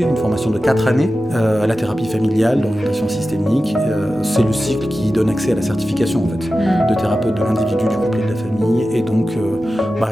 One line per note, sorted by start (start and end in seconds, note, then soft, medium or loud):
0.00 0.61 E2 medium
0.00 0.02 B2 soft
0.00 0.26 B2 soft
0.00 0.48 B3 soft
0.00 0.33 E4 soft
0.00 0.16 G#4 medium
0.00 0.64 B4 medium
0.00 0.66 C#5 loud
0.16 0.41 G#4 soft
0.33 0.58 E4 soft
0.48 0.64 B3 soft
0.63 2.51 A2 medium
0.63 0.80 A4 medium
0.81 1.06 A4 soft
0.96 1.22 E4 soft
1.14 1.38 B3 soft
1.30 1.54 E3 soft
1.45 1.70 A4 soft
1.61 1.86 E4 soft
1.76 2.01 B3 soft
1.93 2.17 E3 soft
2.08 2.33 A4 soft
2.23 2.48 E4 soft
2.40 2.55 B3 soft
2.55 4.34 G#2 soft
2.70 2.94 D#4 soft
2.82 3.09 B3 soft
2.82 3.45 B4 medium
3.01 3.25 G#3 soft
3.14 3.39 D#3 soft
3.31 3.55 D#4 soft
3.46 3.71 B3 soft
3.46 3.77 C#5 medium
3.63 3.87 G#3 soft
3.75 4.01 D#3 soft
3.75 4.37 D#5 medium
3.92 4.16 D#4 soft
4.07 4.31 B3 soft
4.22 4.37 G#3 soft
4.36 6.15 C#2 soft
4.36 4.67 C#5 medium
4.54 4.77 D#4 soft
4.66 4.91 C#4 soft
4.66 5.88 G#4 medium
4.81 5.06 F3 soft
4.97 5.21 G#2 soft
5.12 5.37 D#4 soft
5.28 5.52 C#4 soft
5.44 5.68 F3 soft
5.62 5.85 G#2 soft
5.77 6.00 D#4 soft
5.93 6.15 C#4 soft
6.09 6.22 F3 soft
6.24 7.99 E2 soft
6.38 6.61 E4 soft
6.51 6.76 B3 soft
6.51 6.66 E5 medium
6.66 6.90 G#3 soft
6.66 6.81 F#5 medium
6.80 7.05 B2 soft
6.80 6.95 E5 medium
6.96 7.21 E4 soft
6.96 7.11 C#5 medium
7.11 7.36 B3 soft
7.11 7.41 D#5 medium
7.26 7.50 G#3 soft
7.41 7.65 B2 soft
7.41 7.56 C#5 medium
7.57 7.81 E4 soft
7.57 7.71 D#5 medium
7.72 7.96 B3 soft
7.72 7.86 B4 medium
7.87 8.02 G#3 soft
7.87 8.01 C#5 medium
8.02 9.75 A2 soft
8.02 8.60 B4 medium
8.17 8.40 E4 soft
8.31 8.54 B3 soft
8.48 8.70 A3 soft
8.61 8.85 E3 soft
8.61 9.49 A4 medium
8.77 8.99 E4 soft
8.91 9.14 B3 soft
9.07 9.29 A3 soft
9.22 9.44 E3 soft
9.36 9.58 E4 soft
9.51 9.73 B3 soft
9.63 9.78 A3 soft
9.79 10.03 G#2 soft
9.79 10.03 C#5 medium
9.94 10.03 G#4 soft